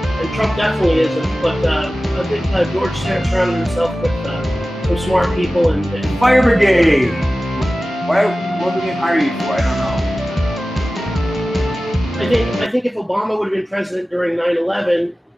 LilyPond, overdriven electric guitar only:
\new Staff \with { instrumentName = "Overdriven electric guitar" } { \time 4/4 \key c \mixolydian \tempo 4 = 152 <d a d' f'>8 <a d' f'>8 <d a d' f'>8 <d a d' f'>8 <d a d' f'>8 <a d' f'>8 <d a d' f'>8 <c e g c' e'>8 | <c e g c' e'>8 <g c' e'>8 <e g c' e'>8 <c e g c' e'>8 <e g c' e'>8 <g c' e'>8 <c e g c' e'>8 <g c' e'>8 | bes,8 bes8 f8 a,8 e'8 g8 e'8 c'8 | f8 c'8 g8 c'8 g,8 g8 d'8 c8 |
c8 c'8 g8 c'8 e'8 g8 e'8 c'8 | f8 c'8 g8 c'8 f'8 g8 f'8 c'8 | <c e g c' e'>4 <c e g c' e'>8 <c e g c' e'>8 <a, e a c' e'>4 <a, e a c' e'>8 <a, e a c' e'>8 | <a, d a d' f'>4 <a, d a d' f'>8 <a, d a d' f'>8 <bes, d f bes f'>4 <bes, d f bes f'>8 <bes, d f bes f'>8 | }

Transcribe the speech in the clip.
and Trump definitely isn't. But uh, I think uh, George sur- surrounded himself with uh, some smart people, and, and Fire Brigade. Why? What are we gonna hire you for? I don't know. I don't know. I think I think if Obama would have been president during 9/11,